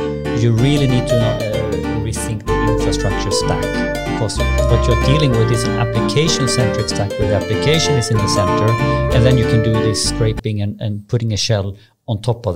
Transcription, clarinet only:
2.47 2.78 F4 medium
2.77 3.11 D4 medium
3.09 3.42 F4 medium
3.40 4.36 D4 medium
4.37 5.32 F4 loud
5.31 5.94 G4 loud
5.94 6.27 F4 medium
6.25 6.94 G4 loud
7.19 8.16 A4 loud
8.14 9.11 F4 loud
9.09 9.73 A4 loud
9.74 10.03 F#4 medium

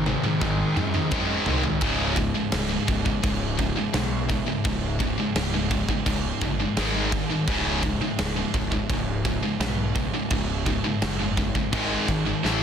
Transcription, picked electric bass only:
0.00 0.14 G#1 medium
0.42 0.63 G#1 medium
0.76 0.98 F#2 medium
1.12 1.33 F#2 medium
1.48 1.69 C2 medium
1.82 2.29 C#1 medium
2.52 2.76 C#1 loud
2.88 3.12 C#1 medium
3.24 3.70 C#1 medium
3.94 4.41 B1 medium
4.65 5.12 C#1 medium
5.35 5.82 C#1 medium
6.06 6.29 C#1 loud
6.42 6.65 G1 medium
6.77 7.24 G#1 medium
7.48 7.95 C#1 medium
8.19 8.42 C#1 medium
8.54 8.77 C#1 medium
8.90 9.36 C#1 medium
9.60 10.07 B1 medium
10.31 10.78 C#1 medium
11.02 11.49 F#1 medium
11.73 11.96 G#1 loud
12.08 12.32 G#1 medium
12.44 12.62 A1 medium

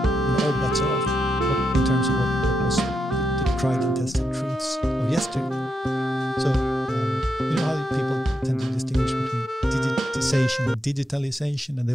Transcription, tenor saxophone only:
0.05 0.73 G4 loud
0.72 1.05 A4 medium
1.06 1.38 G4 medium
1.40 1.72 A4 medium
1.73 2.73 G4 medium
2.77 3.12 F4 medium
3.10 3.46 G4 medium
3.45 3.97 F4 medium
4.15 5.18 D#4 medium
5.17 5.50 F4 medium
5.50 6.90 G4 medium
6.89 7.59 A4 loud
7.57 8.60 G4 medium
8.95 9.43 A4 medium
9.47 9.65 A4 medium
9.64 10.32 A#4 medium
10.32 10.64 C5 medium
10.67 10.74 A#4 medium

